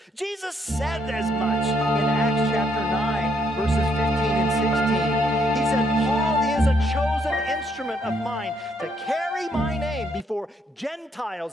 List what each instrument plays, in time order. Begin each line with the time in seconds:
0.70 cello section D2, double bass section D2, violin section A4 F5 A5
1.45 violin section D#6
1.81 grand piano D#6
3.63 cello section D2, double bass section D2, violin section A4 F5
4.73 grand piano F5 F6
5.46 violin section A5
6.58 cello section D2, double bass section D2, violin section G5
7.32 violin section F4 D5, grand piano A#6
8.06 cello section A2, violin section F5
8.80 violin section F4 D5 G5
9.54 cello section D2, double bass section D2, violin section F5